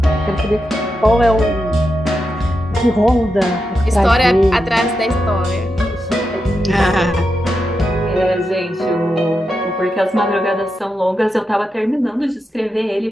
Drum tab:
CC |x---------------|----------------|----------------|----------------|
HH |--x-x-x-x-x-x-x-|x-x-x-xxx-x-x-x-|x-x-x-x-x-x-x-x-|----------------|
CP |----x-------x---|----x-------x---|----x-------x---|----------------|
SD |----o--o----o---|----o--o----o---|----o-------o---|----------------|
BD |o-o---o-o-----o-|--o---o-o-o---o-|--o---o-o-----o-|----------------|